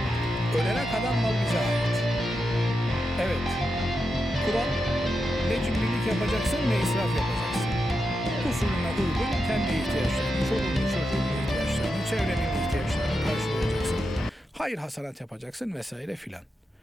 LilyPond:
<<
  \new Staff \with { instrumentName = "Lead electric guitar" } { \time 4/4 \key bes \lydian \tempo 4 = 168 r4. g''8 f''4 e''4 | d''4 d''4 bes'4. r8 | r4. g''8 f''8 f''8 e''4 | d''4 d''4 c''4. r8 |
r4. d''4. bes''8 bes''8 | a''4 g''4 f''4. r8 | r4. g''8 f''4 e''8 d''8~ | d''8 c''4 c''8 d''8 e''4 r8 |
d''4 e''4 f''4. r8 | d''8 bes'8 a'2 r4 | }
  \new Staff \with { instrumentName = "Distorted electric guitar" } { \clef bass \time 4/4 \key bes \lydian <bes, f bes>1 | <bes, f bes>1 | <f, c f>1 | <f, c f>1 |
<bes, f bes>1 | <bes, f bes>1 | <f, c f>1 | <c g c'>1 |
r1 | r1 | }
  \new Staff \with { instrumentName = "Distorted electric guitar" } { \clef bass \time 4/4 \key bes \lydian <bes, f bes>1 | <bes, f bes>1 | <f, c f>1 | <f, c f>1 |
<bes, f bes>1 | <bes, f bes>1 | <f, c f>1 | <c g c'>1 |
<d, a, d>4 <a, e a>4 <d, a, d>8 <f, c f>4 <d, a, d>8 | <d, a, d>4 <a, e a>4 <d, a, d>8 <f, c f>4 <d, a, d>8 | }
  \new Staff \with { instrumentName = "Fingered electric bass" } { \clef bass \time 4/4 \key bes \lydian bes,,4 bes,,4 bes,,8 bes,,8 bes,,8 bes,,8 | bes,,8 bes,,8 bes,,8 bes,,8 bes,,8 bes,,8 bes,,8 bes,,8 | f,,4 f,,4 f,,8 f,,8 f,,8 f,,8 | f,,8 f,,8 f,,8 f,,8 f,,8 f,,8 f,,8 f,,8 |
bes,,4 bes,,4 bes,,8 bes,,8 bes,,8 bes,,8 | bes,,8 bes,,8 bes,,8 bes,,8 bes,,8 bes,,8 bes,,8 e,,8 | f,,4 f,,4 f,,8 f,,8 f,,8 d,,8 | c,8 c,8 c,8 c,8 c,8 c,8 c,8 cis,8 |
d,,4 a,,4 d,,8 f,,4 d,,8 | d,,4 a,,4 d,,8 f,,4 d,,8 | }
  \new DrumStaff \with { instrumentName = "Drums" } \drummode { \time 4/4 r4 r4 r4 r4 | r4 r4 r4 r4 | r4 r4 r4 r4 | r4 r4 r4 r4 |
<cymc bd>4 <cymc sn>8 bd8 <cymc bd>4 <cymc sn>4 | <cymc bd>4 <cymc sn>8 bd8 <cymc bd>4 <cymc sn>4 | <cymc bd>4 <cymc sn>8 bd8 <cymc bd>4 <cymc sn>4 | <cymc bd>4 <cymc sn>8 bd8 <cymc bd>4 <cymc sn>8 sn8 |
<cymc bd>8 cymc8 <cymc sn>8 cymc8 <cymc bd>8 <cymc bd sn>8 <cymc sn>8 <cymc bd>8 | <cymc bd>8 cymc8 <cymc sn>8 cymc8 <cymc bd>8 <cymc bd sn>8 <cymc sn>8 <cymc bd>8 | }
>>